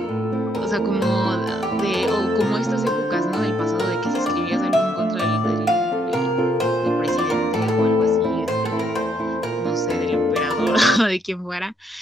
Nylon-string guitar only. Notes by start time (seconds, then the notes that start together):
0.09 A2
0.32 A3 C4 E4
0.55 E2
0.78 A3 C4 E4
1.02 A2
1.24 A3 C4 E4
1.49 E2
1.71 A3 C4 E4
1.95 F2
2.18 A3 C4 F4
2.42 C3
2.65 A3 C4 F4
2.89 D3
3.11 D4 E4 F4
3.36 A2
3.59 D4 E4 F4
3.82 A#2
4.04 A#3 C4 D4
4.28 F2
4.51 A#3 C4 D4
4.75 D3
4.98 A3 D4 F4
5.21 A2
5.44 A3 D4 F4
5.68 F3
5.91 C4 F4 A4
6.14 C3
6.37 C4 F4 A4
6.62 A#2
6.85 A#3 D4 F4
7.09 F2
7.31 A#3 D4 F4
7.55 A2
7.78 A3 C4 E4
8.01 E2
8.24 A3 C4 E4
8.48 A2
8.72 A3 C4 E4
8.96 E2
9.19 A3 C4 E4
9.42 A#2
9.64 A#3 D4 F4
9.89 F2
10.12 A#3 D4 F4
10.35 F2
10.58 A3 C4 F4
10.82 C3